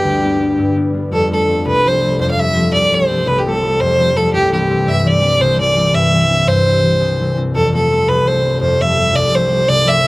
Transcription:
0.00 0.63 D2 medium
0.00 1.10 G2 medium
0.00 0.22 G3 soft
0.00 1.09 G3 medium
0.00 1.30 A3 soft
0.00 0.23 B3 soft
0.00 0.23 D4 medium
0.00 1.17 E4 medium
0.00 0.74 G4 medium
0.22 0.39 G3 soft
0.22 0.40 B3 soft
0.22 0.41 D4 medium
0.40 0.75 G3 soft
0.40 0.76 B3 soft
0.40 0.77 D4 soft
0.58 1.17 G2 medium
0.76 0.92 G3 soft
0.76 0.93 B3 soft
0.76 0.94 D4 soft
0.93 1.17 G3 soft
0.93 1.37 B3 soft
0.93 3.74 D4 medium
1.11 1.70 F2 medium
1.11 7.53 G2 medium
1.11 7.53 G3 medium
1.11 1.30 A4 medium
1.30 1.46 F3 soft
1.30 1.47 A3 soft
1.30 1.47 C4 soft
1.30 1.64 A4 medium
1.47 1.83 F3 soft
1.47 1.84 A3 soft
1.47 1.85 C4 medium
1.65 2.24 C2 medium
1.65 1.89 B4 medium
1.84 2.00 F3 soft
1.84 2.01 A3 soft
1.84 2.02 C4 soft
1.84 2.20 C5 medium
2.01 2.37 F3 soft
2.01 2.38 A3 soft
2.01 2.38 C4 soft
2.19 2.77 F2 medium
2.19 2.30 C5 medium
2.31 2.41 F5 medium
2.38 2.54 F3 soft
2.38 2.56 A3 soft
2.38 2.56 C4 soft
2.38 2.73 E5 medium
2.55 2.90 F3 soft
2.55 2.92 A3 soft
2.55 2.92 C4 medium
2.72 3.25 C2 medium
2.72 2.96 D5 loud
2.91 3.08 F3 soft
2.91 3.09 A3 soft
2.91 3.09 C4 medium
2.91 3.29 C5 medium
3.09 3.44 F3 soft
3.09 3.46 A3 soft
3.09 3.46 C4 soft
3.26 3.84 C2 medium
3.26 3.40 B4 medium
3.39 3.50 G4 medium
3.45 3.61 F3 soft
3.45 3.62 A3 soft
3.45 3.63 C4 medium
3.45 3.82 A4 medium
3.62 3.98 F3 soft
3.62 3.99 A3 soft
3.62 4.00 C4 soft
3.80 4.38 F2 medium
3.80 4.18 C5 loud
3.99 4.15 F3 soft
3.99 4.16 A3 soft
3.99 4.17 C4 medium
4.16 4.38 F3 soft
4.16 7.49 A3 soft
4.16 4.53 C4 medium
4.16 4.33 A4 medium
4.34 5.38 C2 medium
4.34 4.51 G4 medium
4.52 4.68 E3 medium
4.52 4.68 G3 soft
4.52 4.69 C4 soft
4.52 4.90 G4 medium
4.69 5.04 E3 soft
4.69 5.04 G3 soft
4.69 5.05 C4 medium
4.86 5.92 G2 medium
4.86 4.99 E5 medium
4.99 5.09 E5 medium
5.04 5.21 E3 medium
5.04 5.21 G3 medium
5.04 5.23 C4 medium
5.04 5.42 D5 medium
5.22 5.58 E3 soft
5.22 5.59 G3 soft
5.22 5.60 C4 soft
5.40 6.99 C2 medium
5.40 5.60 C5 medium
5.59 5.75 E3 soft
5.59 5.76 G3 soft
5.59 5.77 C4 medium
5.59 5.96 D5 medium
5.76 6.12 E3 soft
5.76 6.12 G3 soft
5.76 6.14 C4 soft
5.93 6.45 G2 medium
5.93 6.49 E5 loud
6.13 6.28 E3 soft
6.13 6.29 G3 soft
6.13 6.30 C4 medium
6.29 6.65 E3 soft
6.29 6.65 G3 soft
6.29 6.66 C4 medium
6.47 7.59 G2 medium
6.47 7.37 C5 loud
6.66 6.82 E3 soft
6.66 6.82 G3 soft
6.66 6.84 C4 medium
6.83 7.19 E3 soft
6.83 7.19 G3 soft
6.83 7.20 C4 soft
7.00 7.59 C2 medium
7.19 7.35 E3 soft
7.19 7.36 G3 soft
7.19 7.37 C4 soft
7.36 7.59 E3 soft
7.36 7.59 G3 soft
7.36 7.74 C4 soft
7.54 8.12 F2 medium
7.54 10.07 G2 medium
7.54 10.07 G3 medium
7.54 7.73 A4 medium
7.73 7.90 F3 soft
7.73 7.91 A3 soft
7.73 7.92 C4 medium
7.73 8.10 A4 medium
7.91 8.24 F3 soft
7.91 8.26 A3 soft
7.91 8.28 C4 medium
8.07 8.66 C2 medium
8.07 8.29 B4 medium
8.25 8.42 F3 medium
8.25 8.43 A3 soft
8.25 8.61 C5 medium
8.29 8.44 C4 medium
8.43 8.79 F3 soft
8.43 8.79 A3 soft
8.43 8.80 C4 soft
8.61 9.19 F2 medium
8.61 8.82 C5 medium
8.79 8.95 F3 soft
8.79 8.96 A3 soft
8.79 8.97 C4 medium
8.79 9.17 E5 medium
8.96 9.31 F3 soft
8.96 9.33 A3 soft
8.96 9.33 C4 medium
9.13 9.67 C2 medium
9.13 9.36 D5 loud
9.32 9.48 F3 soft
9.32 9.50 A3 soft
9.32 9.50 C4 medium
9.32 9.70 C5 medium
9.49 9.84 F3 soft
9.49 9.86 A3 soft
9.49 9.88 C4 soft
9.68 10.07 C2 medium
9.68 9.89 D5 loud
9.85 10.02 F3 soft
9.85 10.04 A3 soft
9.85 10.04 C4 soft
9.85 10.07 E5 loud
10.03 10.07 F3 soft
10.03 10.07 A3 soft

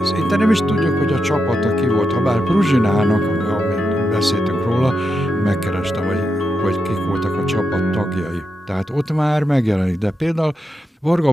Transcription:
0.00 7.60 F#2 medium
0.00 0.39 G#4 loud
0.00 0.27 A4 medium
0.00 1.89 A4 medium
0.00 0.20 C#5 loud
0.00 1.33 E5 medium
0.00 0.58 F#5 medium
0.00 1.71 G#5 medium
0.21 0.36 E3 medium
0.21 0.46 C#4 loud
0.21 0.77 C#5 medium
0.21 0.46 C#6 loud
0.40 0.65 F#4 medium
0.40 1.14 G#4 loud
0.40 0.65 F#6 medium
0.59 0.73 C#3 medium
0.59 0.83 C#4 medium
0.59 2.82 F#5 medium
0.78 1.02 E4 loud
0.78 0.96 C#5 medium
0.78 1.02 G#6 loud
0.97 1.11 E3 loud
0.97 1.21 C#5 medium
0.97 2.08 C#5 loud
1.15 1.30 C#4 medium
1.15 1.52 G#4 medium
1.15 1.40 A4 medium
1.15 1.40 E6 medium
1.34 1.58 C#5 loud
1.34 3.58 E5 medium
1.53 1.67 A3 loud
1.53 1.77 E4 medium
1.53 2.64 G#4 loud
1.53 1.77 A6 medium
1.72 1.96 C#4 medium
1.72 3.95 G#5 medium
1.90 2.04 C#4 medium
1.90 2.15 E4 loud
1.90 2.26 A4 medium
1.90 2.08 C#6 medium
2.09 2.23 F#3 loud
2.09 2.34 F#4 medium
2.09 2.45 C#5 loud
2.09 2.34 C#6 medium
2.27 4.14 A4 medium
2.27 2.52 A4 medium
2.46 2.61 E3 medium
2.46 2.71 C#4 loud
2.46 3.01 C#5 medium
2.46 2.71 C#6 loud
2.65 2.90 F#4 medium
2.65 3.39 G#4 loud
2.65 2.90 F#6 medium
2.84 2.98 C#3 medium
2.84 3.08 C#4 loud
2.84 5.08 F#5 medium
3.02 3.27 E4 loud
3.02 3.20 C#5 medium
3.02 3.27 G#6 medium
3.21 3.36 E3 loud
3.21 4.33 C#5 loud
3.21 3.46 C#5 medium
3.40 3.55 C#4 medium
3.40 3.77 G#4 medium
3.40 3.65 A4 medium
3.40 3.65 E6 medium
3.59 3.84 C#5 loud
3.59 5.83 E5 medium
3.78 3.92 A3 loud
3.78 4.02 E4 medium
3.78 4.89 G#4 loud
3.78 4.02 A6 medium
3.96 4.21 C#4 medium
3.96 6.21 G#5 medium
4.15 4.29 C#4 medium
4.15 4.40 E4 medium
4.15 4.52 A4 medium
4.15 4.33 C#6 medium
4.34 4.48 F#3 medium
4.34 4.59 F#4 medium
4.34 4.71 C#5 loud
4.34 4.59 C#6 medium
4.53 4.77 A4 medium
4.53 6.39 A4 medium
4.72 4.86 E3 medium
4.72 4.96 C#4 medium
4.72 5.27 C#5 medium
4.72 4.96 C#6 medium
4.90 5.15 F#4 medium
4.90 5.64 G#4 medium
4.90 5.15 F#6 medium
5.09 5.23 C#3 medium
5.09 5.34 C#4 medium
5.09 7.33 F#5 medium
5.28 5.52 E4 loud
5.28 5.45 C#5 medium
5.28 5.52 G#6 medium
5.46 5.61 E3 loud
5.46 5.71 C#5 medium
5.46 6.58 C#5 medium
5.65 5.80 C#4 medium
5.65 6.02 G#4 medium
5.65 5.90 A4 medium
5.65 5.90 E6 medium
5.84 6.08 C#5 medium
5.84 9.74 E5 medium
6.03 6.17 A3 medium
6.03 6.27 E4 medium
6.03 7.14 G#4 medium
6.03 6.27 A6 medium
6.22 6.46 C#4 medium
6.22 7.73 G#5 medium
6.40 6.55 C#4 medium
6.40 6.65 E4 medium
6.40 6.76 A4 medium
6.40 6.58 C#6 medium
6.59 6.73 F#3 medium
6.59 6.83 F#4 medium
6.59 6.96 C#5 medium
6.59 6.84 C#6 medium
6.78 7.02 A4 medium
6.78 9.98 A4 medium
6.96 7.11 E3 medium
6.96 7.21 C#4 medium
6.96 7.52 C#5 medium
6.96 7.21 C#6 medium
7.15 7.40 F#4 medium
7.15 7.73 G#4 medium
7.15 7.40 F#6 medium
7.34 7.48 C#3 medium
7.34 7.59 C#4 medium
7.34 9.98 F#5 medium
7.53 7.77 E4 medium
7.53 7.70 C#5 medium
7.53 7.77 G#6 medium
7.72 7.89 F#2 medium
7.72 7.89 F#3 medium
7.72 7.89 F#4 medium
7.72 7.89 C#5 medium
7.72 7.89 F#6 medium

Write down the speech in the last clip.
Itt nem is tudjuk, hogy a csapata ki volt, ha bár Pruzsinának, amit beszéltünk róla, megkerestem, hogy, hogy kik voltak a csapat tagjai. Tehát ott már megjelenik. De például Varga